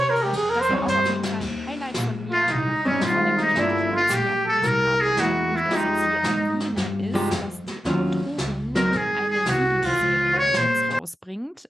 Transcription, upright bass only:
0.00 0.31 C3 medium
0.32 0.85 F2 medium
0.86 1.39 G2 medium
1.40 1.93 D#2 medium
1.95 2.47 A#1 medium
2.49 2.69 C2 medium
2.67 2.84 G#1 medium
2.85 3.01 G1 medium
3.02 3.54 G#1 medium
3.56 4.08 G1 medium
4.09 4.61 A#1 medium
4.62 5.15 C2 medium
5.16 5.68 E2 medium
5.69 6.22 F2 medium
6.23 6.76 G#2 medium
6.76 7.30 G2 medium
7.30 7.65 F2 medium
7.67 muted upright bass stroke soft
7.84 8.37 D#2 medium
8.38 8.91 C#2 medium
8.92 9.45 G#1 medium
9.46 9.98 C2 medium
10.00 10.52 C#2 medium
10.53 10.99 A#1 medium

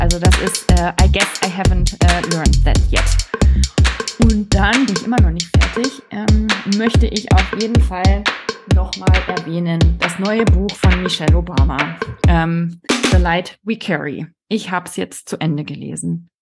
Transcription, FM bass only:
0.03 0.10 D#1 medium
0.69 0.76 A#1 medium
0.99 1.12 C#2 medium
1.65 1.78 F1 loud
1.79 1.86 F1 medium
2.46 2.52 C2 medium
2.53 3.18 F1 medium
3.41 3.54 C2 loud
3.56 3.63 C2 medium
4.22 4.29 G1 medium
4.52 4.64 A#1 medium

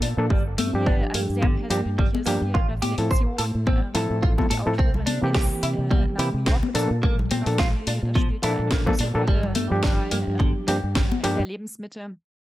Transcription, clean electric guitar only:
0.03 0.07 D4 medium
0.31 0.42 G3 medium
0.58 0.70 A3 medium
0.87 0.94 D4 medium
1.15 1.19 A#3 medium
1.42 1.54 D3 medium
1.70 1.78 C4 medium
1.98 2.06 G3 medium
2.26 2.31 A#3 medium
2.54 2.66 F4 medium
2.82 2.94 G4 medium
3.11 3.18 C5 medium
3.38 3.43 A4 medium
3.67 3.78 C4 medium
3.95 4.03 A4 medium
4.22 4.30 F4 medium
4.50 4.55 A4 medium
4.78 4.90 C4 medium
5.06 5.18 D4 medium
5.35 5.42 G4 loud
5.63 5.68 E4 medium
5.91 6.02 G3 medium
6.19 6.27 E4 medium
6.47 6.55 C4 medium
6.75 6.80 D4 medium
7.03 7.15 A#3 loud
7.31 7.43 C4 medium
7.59 7.67 F4 loud
7.88 7.92 D4 medium
8.16 8.27 F3 medium
8.44 8.51 E4 medium
8.72 8.80 A#3 medium
9.01 9.05 D4 medium
9.28 9.39 G3 loud
9.55 9.67 A3 medium
9.83 9.91 D4 loud
10.12 10.16 A#3 medium
10.39 10.51 D3 medium
10.68 10.76 C4 medium
10.96 11.04 G3 medium
11.24 11.28 A#3 medium

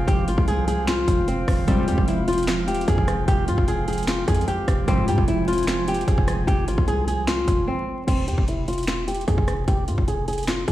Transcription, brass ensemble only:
0.00 4.84 F4 medium
0.00 4.84 C5 medium
0.00 4.84 F5 medium
0.00 1.64 G5 medium
1.68 8.04 G5 medium
4.88 8.05 F4 medium
4.88 8.05 C5 medium
4.88 8.05 G#5 loud

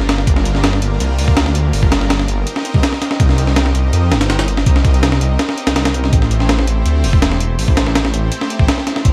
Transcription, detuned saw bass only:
0.00 0.26 G1 medium
0.27 0.81 G1 loud
0.82 0.98 G1 medium
1.00 1.20 C2 loud
1.19 1.72 D2 loud
1.73 2.27 G1 loud
2.28 2.45 G1 medium
2.74 2.82 C2 loud
3.20 3.73 C2 loud
3.75 3.91 C2 medium
3.93 4.13 F2 loud
4.11 4.65 G1 loud
4.66 5.20 C2 loud
5.21 5.38 C2 medium
5.67 5.75 C2 loud
5.76 6.11 C2 loud
6.13 6.66 A1 loud
6.67 6.84 A1 medium
6.86 7.05 D2 loud
7.04 7.57 E1 loud
7.59 8.12 A1 loud
8.14 8.30 A1 medium
8.59 8.68 A1 loud
9.05 9.13 A1 loud

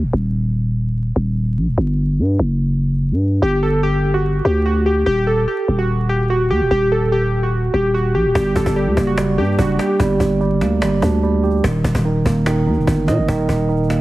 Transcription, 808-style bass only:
0.03 0.13 D#1 loud
0.13 1.12 D#1 loud
1.16 1.59 D#1 loud
1.57 1.69 A#1 loud
1.67 1.77 D#1 loud
1.78 2.20 G1 loud
2.19 2.38 G2 loud
2.39 3.13 F#1 loud
3.11 3.41 G2 loud
3.42 4.41 G1 loud
4.45 5.04 D2 loud
5.07 5.46 D#1 loud
5.68 6.52 D#1 loud
6.50 6.62 D#2 loud
6.61 6.70 D#1 loud
6.71 7.70 D#1 loud
7.74 8.16 D#1 loud
8.15 8.26 A#1 loud
8.25 8.35 D#1 loud
8.35 8.55 G1 loud
8.56 8.66 G1 loud
8.66 8.88 G1 loud
8.87 8.96 D2 loud
8.97 9.40 F#1 loud
9.38 9.58 G2 loud
9.59 9.78 F#1 loud
10.00 10.19 G1 loud
10.20 10.63 G1 loud
10.61 10.83 D2 loud
10.82 11.01 G1 loud
11.02 11.62 D2 loud
11.64 11.84 D#1 loud
11.84 11.94 D#1 loud
11.95 12.24 D#1 loud
12.26 12.68 D#1 loud
12.67 12.78 D#2 loud
12.77 12.87 D#1 loud
12.87 13.09 G1 loud
13.08 13.20 A#2 loud
13.18 13.28 G1 loud
13.28 13.48 D#1 loud
13.49 14.00 D#1 loud

